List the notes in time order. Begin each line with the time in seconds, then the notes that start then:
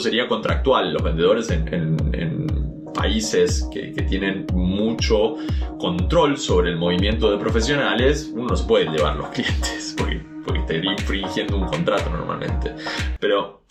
0.48 F#3 A#3 C#4 D#4 F4 D#5, kick
0.86 F#3 A#3 C#4 F4, tambourine
0.99 kick
1.23 F#3 A#3 C#4 F4
1.49 kick
1.62 F#3 A#3 C#4 F4
1.74 tambourine
1.87 tambourine
1.98 F#3 A#3 C#4 F4, kick
2.23 tambourine
2.37 tambourine
2.48 F#3 A#3 C4 D#4, kick
2.73 tambourine
2.86 F#3 A#3 C4 D#4
2.99 kick
3.23 F#3 A#3 C#4 D#4, tambourine
3.37 tambourine
3.49 kick
3.61 F#3 A#3 C#4 D#4
3.74 tambourine
3.86 tambourine
3.98 F#3 A#3 C#4 D#4, kick
4.23 tambourine
4.48 F#3 A#3 C#4 F4, kick
4.73 tambourine
4.86 F#3 A#3 C#4 F4, tambourine
4.99 kick
5.23 F#3 A#3 C#4 F4, tambourine
5.38 tambourine
5.49 kick
5.61 F#3 A#3 C#4 F4
5.73 tambourine
5.87 tambourine
5.98 F#3 A#3 C#4 F4, kick
6.23 tambourine
6.37 tambourine
6.48 F#3 A#3 C4 D#4, kick
6.73 tambourine
6.86 F#3 A#3 C4 D#4, tambourine
6.99 kick
7.12 kick
7.23 F#3 A#3 C#4 D#4, tambourine
7.36 tambourine
7.49 kick
7.61 F#3 A#3 C#4 D#4
7.73 tambourine
7.87 F#3 A#3 C#4 D#4, tambourine
7.98 F#3 A#3 C#4 D#4, kick
8.13 tambourine
8.23 tambourine
8.37 tambourine
8.48 F#3 A#3 C#4 D#4 F4 F#6, kick
8.74 tambourine
8.87 F#3 A#3 C#4 F4, tambourine
8.99 kick, clap
9.23 F#3 A#3 C#4 F4, tambourine
9.36 tambourine
9.49 kick
9.61 F#3 A#3 C#4 F4
9.74 tambourine
9.86 tambourine
9.98 F#3 A#3 C#4 F4, kick, clap
10.24 tambourine
10.37 tambourine
10.48 F#3 A#3 C4 D#4, kick
10.62 tambourine
10.73 tambourine
10.86 F#3 A#3 C4 D#4, tambourine
10.99 kick, clap
11.23 F#3 A#3 C#4 D#4, tambourine
11.37 tambourine
11.48 kick
11.61 F#3 A#3 C#4 D#4, tambourine
11.73 clap
11.86 tambourine
11.98 F#3 A#3 C#4 D#4, kick, clap
12.23 tambourine
12.36 tambourine
12.48 F#3 A#3 C#4 F4, kick
12.61 tambourine
12.73 tambourine
12.86 F#3 A#3 C#4 F4, tambourine
12.98 kick, clap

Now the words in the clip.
sería contractual. Los vendedores en países que, tienen mucho control sobre el movimiento de profesionales, uno no se puede llevar los clientes porque, porque estaría infringiendo un contrato normalmente. Pero,